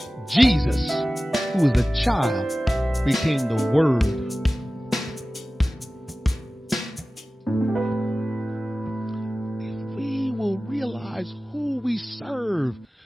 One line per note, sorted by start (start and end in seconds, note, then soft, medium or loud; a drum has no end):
0.00 0.39 D3 medium
0.00 0.39 F#3 medium
0.00 0.39 D4 medium
0.00 0.45 B4 medium
0.00 0.46 C5 medium
0.00 0.46 G5 loud
0.00 0.45 A5 loud
0.00 closed hi-hat medium
0.00 shaker soft
0.28 shaker soft
0.36 0.43 F5 medium
0.43 0.81 C2 loud
0.43 1.05 D3 medium
0.43 1.06 E3 medium
0.43 1.06 B3 medium
0.43 0.86 B4 medium
0.43 0.90 F#5 loud
0.43 kick loud
0.43 shaker medium
0.72 shaker medium
0.88 1.31 G4 medium
0.88 1.35 E5 medium
0.88 closed hi-hat medium
0.88 shaker soft
1.16 shaker medium
1.33 2.19 G4 medium
1.33 2.25 D5 loud
1.33 snare loud
1.33 shaker medium
1.59 shaker soft
1.75 2.14 A1 medium
1.75 kick medium
1.75 closed hi-hat medium
1.75 shaker soft
2.04 shaker soft
2.22 2.65 E4 medium
2.22 2.68 C5 loud
2.22 shaker medium
2.50 shaker soft
2.67 3.06 B1 medium
2.67 3.53 G4 medium
2.67 3.59 E5 loud
2.67 kick medium
2.67 closed hi-hat medium
2.67 shaker soft
2.95 shaker medium
3.11 snare medium
3.11 shaker medium
3.38 shaker medium
3.56 7.12 C4 medium
3.56 7.11 A4 medium
3.56 closed hi-hat medium
3.56 shaker soft
4.01 5.32 C3 medium
4.01 5.32 G3 medium
4.01 5.33 B3 medium
4.01 kick loud
4.01 shaker medium
4.30 shaker medium
4.45 kick medium
4.45 closed hi-hat medium
4.45 shaker soft
4.92 snare loud
4.92 shaker medium
5.17 shaker soft
5.35 closed hi-hat medium
5.35 shaker soft
5.60 kick medium
5.60 shaker soft
5.81 shaker medium
6.09 shaker soft
6.26 kick medium
6.26 closed hi-hat medium
6.26 shaker medium
6.70 snare loud
6.70 shaker medium
6.97 shaker medium
7.17 closed hi-hat medium
7.17 shaker soft
7.47 11.39 A2 medium
7.54 11.46 A3 medium
7.61 11.53 C4 medium
7.68 11.60 G4 medium
7.75 11.68 B4 medium